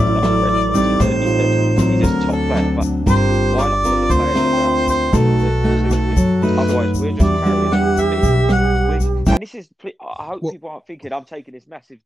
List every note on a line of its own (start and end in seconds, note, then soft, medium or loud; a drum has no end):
0.00 0.96 A1 medium
0.00 0.97 A2 soft
0.00 0.19 F#3 medium
0.00 0.19 C#4 medium
0.00 0.19 E4 medium
0.00 1.01 E4 medium
0.00 1.03 E4 medium
0.00 0.76 D5 loud
0.23 0.70 F#3 medium
0.23 0.71 E4 medium
0.23 0.84 A4 soft
0.23 cross-stick medium
0.23 closed hi-hat soft
0.23 shaker soft
0.49 closed hi-hat soft
0.74 1.73 G3 medium
0.74 1.73 C4 medium
0.74 1.74 D#4 medium
0.74 1.04 D5 medium
0.74 kick soft
0.74 closed hi-hat soft
0.74 shaker medium
0.99 1.99 A1 loud
0.99 2.01 A2 medium
0.99 2.05 D#4 medium
0.99 1.78 C5 medium
0.99 kick medium
0.99 cross-stick medium
0.99 closed hi-hat soft
0.99 shaker medium
1.26 1.87 F4 medium
1.26 closed hi-hat soft
1.26 shaker soft
1.52 closed hi-hat soft
1.76 2.50 F#3 medium
1.76 2.51 C4 medium
1.76 2.07 C5 medium
1.76 kick soft
1.76 cross-stick medium
1.76 closed hi-hat soft
1.76 shaker medium
2.03 3.03 D2 medium
2.03 3.04 D3 medium
2.03 3.09 D4 loud
2.03 2.30 A#4 medium
2.03 kick soft
2.03 closed hi-hat soft
2.03 shaker medium
2.30 2.79 A4 medium
2.30 closed hi-hat soft
2.30 shaker soft
2.54 3.02 F#3 medium
2.54 3.02 C4 medium
2.54 cross-stick medium
2.54 closed hi-hat soft
2.81 kick soft
2.81 closed hi-hat soft
2.81 shaker medium
3.06 4.06 G1 loud
3.06 4.07 G3 medium
3.06 3.58 C4 medium
3.06 3.68 D4 soft
3.06 3.58 F4 medium
3.06 3.60 G4 loud
3.06 3.58 A#4 medium
3.06 3.63 C5 loud
3.06 kick medium
3.06 closed hi-hat soft
3.06 shaker medium
3.32 3.93 F4 soft
3.32 closed hi-hat soft
3.32 shaker soft
3.58 4.86 F4 medium
3.58 4.14 D5 loud
3.58 cross-stick medium
3.58 closed hi-hat soft
3.58 shaker soft
3.84 4.32 C4 medium
3.84 4.32 F4 medium
3.84 4.32 A#4 medium
3.84 kick soft
3.84 closed hi-hat soft
3.84 shaker medium
4.10 5.09 D2 medium
4.10 5.11 D3 medium
4.10 4.88 C5 loud
4.10 kick medium
4.10 closed hi-hat soft
4.10 shaker medium
4.34 5.08 C4 medium
4.34 5.09 F4 medium
4.34 5.09 A#4 medium
4.34 4.97 E5 soft
4.34 cross-stick medium
4.34 closed hi-hat soft
4.34 shaker soft
4.53 5.12 G5 soft
4.62 closed hi-hat soft
4.87 5.15 C5 loud
4.87 kick soft
4.87 closed hi-hat soft
4.87 shaker medium
5.12 6.12 B1 loud
5.12 6.13 B2 medium
5.12 5.46 A3 medium
5.12 5.46 D#4 medium
5.12 5.46 F#4 medium
5.12 6.12 F#4 loud
5.12 5.91 A4 medium
5.12 kick medium
5.12 cross-stick medium
5.12 closed hi-hat soft
5.12 shaker medium
5.39 closed hi-hat soft
5.39 shaker soft
5.64 6.16 A3 medium
5.64 6.16 D#4 medium
5.64 6.16 F#4 medium
5.64 closed hi-hat soft
5.91 6.45 A4 medium
5.91 kick soft
5.91 cross-stick medium
5.91 shaker medium
6.16 7.16 F#2 medium
6.16 7.17 F#3 medium
6.16 6.90 F#4 loud
6.16 kick soft
6.16 closed hi-hat soft
6.16 shaker medium
6.42 7.15 A3 medium
6.42 7.16 D#4 medium
6.42 7.16 F#4 medium
6.42 6.94 B4 medium
6.42 7.04 B5 soft
6.42 closed hi-hat soft
6.42 shaker soft
6.68 cross-stick medium
6.68 closed hi-hat soft
6.68 shaker soft
6.94 kick soft
6.94 closed hi-hat soft
6.94 shaker medium
7.19 8.19 E2 loud
7.19 8.20 E3 medium
7.19 7.35 G3 medium
7.19 7.35 D4 medium
7.19 7.35 F#4 medium
7.19 9.22 G4 loud
7.19 7.75 D5 medium
7.19 kick medium
7.19 closed hi-hat soft
7.19 shaker medium
7.45 7.67 G3 medium
7.45 7.67 D4 medium
7.45 7.67 F#4 medium
7.45 closed hi-hat soft
7.45 shaker soft
7.71 8.45 G3 medium
7.71 8.45 D4 medium
7.71 8.01 F#5 loud
7.71 cross-stick medium
7.71 closed hi-hat soft
7.97 8.50 E5 medium
7.97 kick soft
7.97 closed hi-hat soft
7.97 shaker medium
8.23 9.22 B1 medium
8.23 9.23 B2 soft
8.23 kick medium
8.23 closed hi-hat soft
8.23 shaker medium
8.48 9.22 G3 soft
8.48 9.22 D4 medium
8.48 8.99 F#5 medium
8.48 cross-stick medium
8.48 closed hi-hat soft
8.48 shaker soft
8.75 closed hi-hat soft
9.00 kick soft
9.00 closed hi-hat soft
9.00 shaker medium
9.26 9.37 A1 loud
9.26 9.37 A2 medium
9.26 9.37 G3 medium
9.26 9.37 C#4 medium
9.26 9.37 E4 medium
9.26 9.37 G5 loud
9.26 kick medium
9.26 cross-stick medium
9.26 closed hi-hat soft
9.26 shaker medium